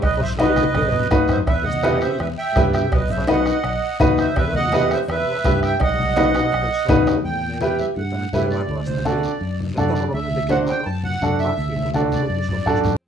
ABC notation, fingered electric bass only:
X:1
M:4/4
L:1/8
Q:1/4=166
K:Bphr
V:1 name="Fingered electric bass" clef=bass
B,,,4 B,,, B,, A,, F,, | E,,4 E,, z G,,2 | B,,,4 B,,, z ^D,,2 | E,,4 E,, z G,,2 |
B,,,4 B,,, z ^D,,2 | [K:Dmix] E,,4 G,,2 G,,2 | D,,4 F,,2 F,,2 | D,,4 F,,2 F,,2 |
D,,4 F,,2 F,,2 |]